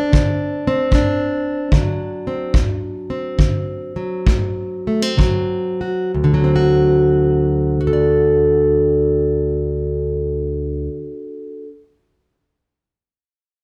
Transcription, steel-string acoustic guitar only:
0.00 0.66 C4 medium
0.00 0.93 D4 medium
0.13 0.86 D3 medium
0.67 1.73 C4 medium
0.91 1.66 A2 medium
0.91 5.80 D4 medium
1.73 2.49 D3 medium
1.73 3.95 F#3 soft
2.27 2.57 C4 soft
2.54 3.33 D2 medium
3.10 4.87 C4 soft
3.39 4.21 D3 medium
3.96 5.17 F#3 soft
4.27 5.12 A2 medium
4.87 5.02 A3 soft
5.02 6.16 C4 soft
5.17 6.08 D3 medium
5.17 6.33 F#3 soft
5.81 6.11 F#4 soft
6.14 10.88 D2 medium
6.24 10.97 D3 medium
6.34 7.80 F#3 medium
6.44 7.84 C4 medium
6.56 7.79 F#4 medium
7.81 11.64 F#4 medium
7.87 11.68 A4 medium
7.93 11.71 D5 medium

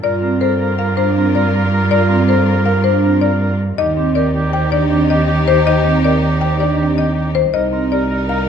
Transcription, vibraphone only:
0.03 0.28 F4 medium
0.22 0.46 C4 medium
0.41 0.65 A4 medium
0.78 1.03 A#4 medium
0.96 1.21 D4 medium
1.15 1.40 C4 medium
1.91 2.15 F4 medium
2.09 2.34 C4 medium
2.28 2.53 A4 medium
2.66 2.90 A#4 medium
2.84 3.09 D4 medium
3.03 3.28 C4 medium
3.78 4.03 D#4 medium
3.97 4.21 C4 medium
4.15 4.40 A#4 medium
4.53 4.78 C5 medium
4.72 4.97 D4 medium
4.91 5.15 C4 medium
5.66 5.90 D#4 medium
5.85 6.09 C4 medium
6.04 6.28 A#4 medium
6.42 6.66 C5 medium
6.60 6.84 D4 medium
6.79 7.03 C4 medium
7.54 7.78 D#4 medium
7.73 7.97 C4 medium
7.92 8.16 G4 medium
8.29 8.48 A#4 medium

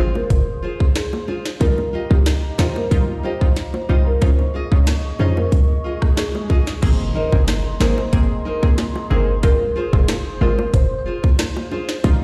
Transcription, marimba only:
0.00 0.13 C5 medium
0.15 0.29 A#4 medium
0.96 1.43 G#4 medium
1.61 1.89 A#4 loud
2.11 2.24 G4 medium
2.59 2.74 C5 medium
2.76 2.89 A#4 medium
3.24 3.39 C5 medium
3.74 3.87 C5 medium
4.07 4.20 A#4 medium
4.22 4.37 C5 loud
4.72 4.85 C#5 medium
5.20 5.35 C5 medium
5.37 5.50 A#4 medium
6.17 6.64 G#4 medium
7.16 7.30 D#5 medium
7.81 8.09 C5 medium
9.43 9.58 A#4 loud
9.93 10.22 G#4 medium
10.41 10.70 A#4 medium
10.74 11.21 C5 loud

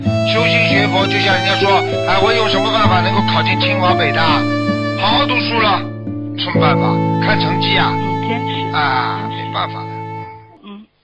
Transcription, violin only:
0.05 0.78 E5 medium
0.77 1.01 F#5 soft
0.99 1.70 G5 medium
1.68 1.89 F#5 soft
1.90 2.85 E5 medium
2.83 3.63 A4 medium
3.62 3.90 C#5 soft
3.89 5.82 D5 soft
6.52 10.19 A4 soft

